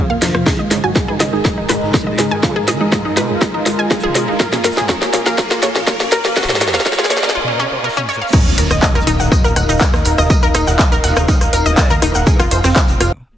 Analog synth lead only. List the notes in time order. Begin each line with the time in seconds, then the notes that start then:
0.10 A#3
0.22 F3
0.35 F3
0.46 G#4
0.59 G#3
0.71 G#3
0.84 F#4
0.96 G#3
1.09 G#3
1.20 G#3
1.33 G#4
1.45 G#3
1.58 G#3
1.70 G#3
1.94 G#3
2.07 G#3
2.19 G#4
2.31 G#3
2.43 F4
2.56 G#3
2.80 G#3
3.05 D#4
3.17 G#3
3.30 G#3
3.41 G#3
3.54 D#4
3.66 G#3
3.79 G#3
3.91 G#3
4.03 F4
4.15 G#3
4.28 G#3
4.40 A#4
4.53 A#3
4.64 A#3
4.77 G#4
4.89 A#3
5.02 A#3
5.14 A#3
5.26 A#4
5.38 A#3
5.51 A#3
5.63 A#3
5.87 A#3
6.00 A#3
6.12 A#4
6.25 A#3
6.37 F#4
6.49 A#3
6.74 A#3
6.86 A#3
6.98 G#4
7.10 A#3
7.23 A#3